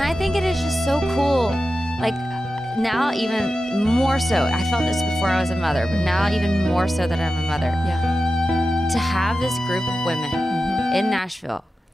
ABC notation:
X:1
M:4/4
L:1/8
Q:1/4=65
K:Em
V:1 name="Violin"
e3 a g2 e2 | f3 e ^d2 B f | g3 c' b2 g2 |]
V:2 name="Nylon-string guitar"
E,, B, [B,G] B, B,, B, [B,G] B, | E,, B, [B,^D] B, E,, B, [B,D] B, | E,, B, [B,E] B, B,, B, [B,E] B, |]